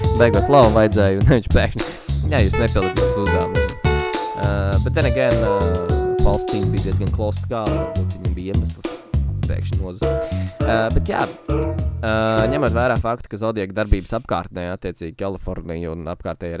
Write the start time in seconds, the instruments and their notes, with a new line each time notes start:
Already playing: clean electric guitar A4
0.04 picked electric bass F#1, kick, closed hi-hat, tambourine
0.19 clean electric guitar A#4
0.34 clean electric guitar F#4, kick, closed hi-hat, tambourine
0.62 picked electric bass C#2, snare, clap, closed hi-hat, tambourine
0.76 clean electric guitar E4
0.91 picked electric bass F#2, closed hi-hat, tambourine
1.06 closed hi-hat
1.21 kick, closed hi-hat
1.35 muted picked electric bass stroke
1.50 picked electric bass E2, closed hi-hat, tambourine
1.66 closed hi-hat
1.78 snare, clap, closed hi-hat, tambourine
2.08 picked electric bass C#2, closed hi-hat, tambourine
2.24 picked electric bass F1
2.38 picked electric bass E1, kick, closed hi-hat, tambourine
2.53 tenor saxophone A4
2.67 closed hi-hat, tambourine
2.82 tenor saxophone F#4
2.96 picked electric bass B1, clean electric guitar B4, snare, clap, closed hi-hat, tambourine
3.26 picked electric bass E2, clean electric guitar A4, tenor saxophone B4, closed hi-hat, tambourine
3.41 closed hi-hat
3.55 tenor saxophone B4, clean electric guitar B4, kick, closed hi-hat, tambourine
3.70 muted picked electric bass stroke
3.85 picked electric bass D2, tenor saxophone F#4, clean electric guitar A4, kick, closed hi-hat, tambourine
4.00 closed hi-hat
4.13 snare, clap, closed hi-hat, tambourine
4.43 picked electric bass C#2, kick, closed hi-hat, tambourine
4.58 picked electric bass F1
4.73 picked electric bass E1, kick, closed hi-hat, tambourine
5.02 clean electric guitar D5, kick, closed hi-hat, tambourine
5.30 picked electric bass B1, snare, clap, closed hi-hat, tambourine
5.46 clean electric guitar B4
5.61 picked electric bass E2, clean electric guitar A4, closed hi-hat, tambourine
5.75 closed hi-hat
5.83 clean electric guitar A4
5.89 clean electric guitar F#4, kick, closed hi-hat, tambourine
6.05 muted picked electric bass stroke
6.19 picked electric bass D2, closed hi-hat, tambourine
6.34 closed hi-hat
6.48 snare, closed hi-hat, tambourine
6.63 picked electric bass A1, high tom
6.77 picked electric bass G#1, mid tom, open hi-hat, tambourine
6.92 picked electric bass G1, floor tom
7.07 picked electric bass F#1, kick, closed hi-hat
7.37 closed hi-hat
7.66 picked electric bass C#2, clean electric guitar E4 A#4 E5, snare, closed hi-hat
7.95 picked electric bass F#2, closed hi-hat
8.10 closed hi-hat
8.25 kick, closed hi-hat
8.40 muted picked electric bass stroke
8.54 picked electric bass E2, kick, closed hi-hat
8.70 closed hi-hat
8.84 snare, closed hi-hat
9.14 picked electric bass C#2, kick, closed hi-hat
9.28 picked electric bass G1
9.43 picked electric bass F#1, kick, closed hi-hat
9.73 kick, closed hi-hat
10.01 picked electric bass C#2, clean electric guitar E4 A#4 E5, snare, closed hi-hat
10.32 picked electric bass F#2, closed hi-hat
10.47 closed hi-hat
10.60 clean electric guitar E4 A#4 D#5, kick, closed hi-hat
10.75 muted picked electric bass stroke
10.90 picked electric bass E2, closed hi-hat
11.06 closed hi-hat
11.20 snare, closed hi-hat
11.48 picked electric bass C#2, clean electric guitar E4 A#4 D#5, closed hi-hat
11.64 picked electric bass F1
11.79 picked electric bass E1, kick, closed hi-hat
12.08 closed hi-hat
12.37 picked electric bass B1, clean electric guitar F#4 A4 E5, snare, closed hi-hat
12.67 picked electric bass E2, closed hi-hat
12.82 closed hi-hat
12.96 muted picked electric bass stroke, kick, closed hi-hat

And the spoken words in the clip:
beigās lauva vajadzēja, un viņš pēkšņi, jā, jūs nepildat manus uzdevumus. Uh, bet, then again, uh, Palstīns bija diezgan klausa skāla. Varbūt viņam bija iemesls pēkšņi nozust. Uh, bet, jā, uh, ņemot vērā faktu, ka Zodiaka darbības apkārtnē, attiecīgi Kalifornija un apkārtējie